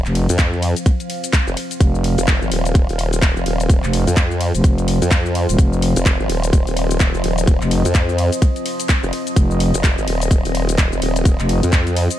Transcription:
Already playing: ambient pad F3 C4 C5 F5
0.06 fm bass F1, clap, shaker
0.15 open hi-hat, ride
0.29 wobble bass F2, closed hi-hat, shaker
0.39 kick, clap, closed hi-hat, ride, shaker
0.53 shaker
0.62 open hi-hat, ride
0.76 closed hi-hat, shaker
0.86 kick, closed hi-hat, ride, shaker
1.00 closed hi-hat, shaker
1.10 open hi-hat, ride
1.24 closed hi-hat, shaker
1.33 kick, clap, closed hi-hat, ride, shaker
1.47 wobble bass F1, shaker
1.57 open hi-hat, ride
1.71 closed hi-hat, shaker
1.81 fm bass F1, kick, closed hi-hat, ride, shaker
1.95 shaker
2.04 open hi-hat, ride
2.18 wobble bass F1, closed hi-hat, shaker
2.28 kick, clap, closed hi-hat, ride, shaker
2.42 wobble bass G#1, shaker
2.52 wobble bass D#1, open hi-hat, ride
2.65 closed hi-hat, shaker
2.75 kick, closed hi-hat, ride, shaker
2.89 wobble bass D#1, open hi-hat, shaker
2.99 open hi-hat, ride
3.13 closed hi-hat, shaker
3.22 kick, clap, closed hi-hat, ride, shaker
3.37 wobble bass F1, shaker
3.46 wobble bass D#1, open hi-hat, ride
3.60 closed hi-hat, shaker
3.70 kick, closed hi-hat, ride, shaker
3.84 fm bass F1, clap, shaker
3.93 open hi-hat, ride
4.07 wobble bass F2, closed hi-hat, shaker
4.17 kick, clap, closed hi-hat, ride, shaker
4.31 shaker
4.41 open hi-hat, ride
4.55 fm bass F1, closed hi-hat, shaker
4.64 fm bass F1, kick, closed hi-hat, ride, shaker
4.78 closed hi-hat, shaker
4.88 open hi-hat, ride
5.02 wobble bass F2, closed hi-hat, shaker
5.11 kick, clap, closed hi-hat, ride, shaker
5.26 shaker
5.35 open hi-hat, ride
5.49 fm bass D#1, closed hi-hat, shaker
5.59 fm bass F1, ambient pad D#5, kick, closed hi-hat, ride, shaker
5.73 shaker
5.82 open hi-hat, ride
5.96 wobble bass F1, closed hi-hat, shaker
6.06 kick, clap, closed hi-hat, ride, shaker
6.20 wobble bass G#1, shaker
6.29 wobble bass D#1, open hi-hat, ride
6.44 closed hi-hat, shaker
6.53 kick, closed hi-hat, ride, shaker
6.67 wobble bass D#1, open hi-hat, shaker
6.77 open hi-hat, ride
6.91 closed hi-hat, shaker
7.00 kick, clap, closed hi-hat, ride, shaker
7.14 wobble bass F1, shaker
7.24 wobble bass D#1, open hi-hat, ride
7.38 closed hi-hat, shaker
7.47 kick, closed hi-hat, ride, shaker
7.62 fm bass F1, clap, shaker
7.71 open hi-hat, ride
7.85 wobble bass F2, closed hi-hat, shaker
7.95 kick, clap, closed hi-hat, ride, shaker
8.09 shaker
8.18 open hi-hat, ride
8.32 closed hi-hat, shaker
8.42 kick, closed hi-hat, ride, shaker
8.56 closed hi-hat, shaker
8.66 open hi-hat, ride
8.80 closed hi-hat, shaker
8.89 kick, clap, closed hi-hat, ride, shaker
9.03 wobble bass F1, shaker
9.13 open hi-hat, ride
9.27 closed hi-hat, shaker
9.36 fm bass F1, kick, closed hi-hat, ride, shaker
9.51 shaker
9.60 open hi-hat, ride
9.74 wobble bass F1, closed hi-hat, shaker
9.84 kick, clap, closed hi-hat, ride, shaker
9.98 wobble bass G#1, shaker
10.07 wobble bass D#1, open hi-hat, ride
10.22 closed hi-hat, shaker
10.31 kick, closed hi-hat, ride, shaker
10.45 wobble bass D#1, open hi-hat, shaker
10.55 open hi-hat, ride
10.69 closed hi-hat, shaker
10.78 kick, clap, closed hi-hat, ride, shaker
10.93 wobble bass F1, shaker
11.02 wobble bass D#1, open hi-hat, ride
11.16 closed hi-hat, shaker
11.25 kick, closed hi-hat, ride, shaker
11.40 fm bass F1, clap, closed hi-hat, shaker
11.49 open hi-hat, ride
11.63 wobble bass F2, closed hi-hat, shaker
11.73 kick, clap, closed hi-hat, ride, shaker
11.87 closed hi-hat, shaker
11.96 open hi-hat, ride
12.11 closed hi-hat, shaker

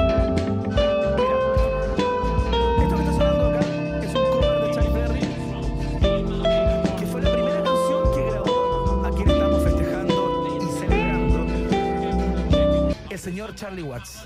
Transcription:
Already playing: analog synth bass A1, tine electric piano G3 A3 C4 G4, tonewheel organ A3 C4 G4 A4, clean electric guitar E5
0.18 analog synth bass G1, kick, closed hi-hat
0.37 finger snap, snare, closed hi-hat
0.61 closed hi-hat
0.76 clean electric guitar D5, kick, closed hi-hat
1.01 snare, closed hi-hat
1.17 clean electric guitar C5, closed hi-hat
1.40 closed hi-hat
1.56 analog synth bass G1, kick, closed hi-hat
1.82 closed hi-hat
1.96 clean electric guitar B4, finger snap, snare, closed hi-hat
2.22 analog synth bass A1, closed hi-hat
2.38 analog synth bass B1, kick, closed hi-hat
2.53 clean electric guitar A#4
2.64 closed hi-hat
2.76 analog synth bass C2, tonewheel organ C3 A#3 D4 E4 A5, tine electric piano D#3 A#3 D4 A5, kick, closed hi-hat
2.82 tine electric piano E3
3.03 snare, closed hi-hat
3.18 clean electric guitar D5, kick, closed hi-hat
3.42 analog synth bass C2, kick, closed hi-hat
3.61 finger snap, snare, closed hi-hat
3.85 closed hi-hat
4.01 closed hi-hat
4.15 clean electric guitar C5
4.25 closed hi-hat
4.40 clean electric guitar D5, kick, closed hi-hat
4.65 closed hi-hat
4.80 analog synth bass C2, kick, closed hi-hat
5.06 closed hi-hat
5.20 finger snap, snare, closed hi-hat
5.48 closed hi-hat
5.62 analog synth bass G1, closed hi-hat
5.87 closed hi-hat
6.01 analog synth bass F1, tine electric piano F3 A3 E4 G4, tonewheel organ F3 G4 A4, clean electric guitar D5, kick, closed hi-hat
6.27 closed hi-hat
6.43 clean electric guitar E5, closed hi-hat
6.66 analog synth bass E1, kick, closed hi-hat
6.84 finger snap, snare, closed hi-hat
7.09 closed hi-hat
7.24 clean electric guitar D5, kick, closed hi-hat
7.49 snare, closed hi-hat
7.65 clean electric guitar C5, closed hi-hat
7.88 closed hi-hat
8.04 analog synth bass E1, kick, closed hi-hat
8.30 closed hi-hat
8.44 clean electric guitar B4, finger snap, snare, closed hi-hat
8.71 analog synth bass F1, closed hi-hat
8.86 analog synth bass C2, kick, closed hi-hat
9.12 closed hi-hat
9.25 analog synth bass D2, tonewheel organ D3 F3 C4 E5, tine electric piano C4 D4 E4 F4, kick, closed hi-hat
9.29 clean electric guitar D5
9.51 snare, closed hi-hat
9.66 kick, closed hi-hat
9.92 analog synth bass G1, closed hi-hat
10.09 clean electric guitar B4, finger snap, snare, closed hi-hat
10.34 closed hi-hat
10.49 closed hi-hat
10.74 snare, closed hi-hat
10.87 analog synth bass G1, tine electric piano F3 A3 E4 A4, tonewheel organ G3 A4 B4 E5, kick, closed hi-hat
10.92 tine electric piano B3, clean electric guitar A4
11.13 closed hi-hat
11.29 analog synth bass A1, kick, closed hi-hat
11.55 closed hi-hat
11.69 clean electric guitar G4, finger snap, snare, closed hi-hat
11.97 closed hi-hat
12.11 analog synth bass B1, closed hi-hat
12.36 closed hi-hat
12.49 analog synth bass C2, tine electric piano E3 C4 D4 A#4, tonewheel organ G3 C4 D4 E4, kick, closed hi-hat
12.53 clean electric guitar D5
12.59 tine electric piano D5
12.76 closed hi-hat

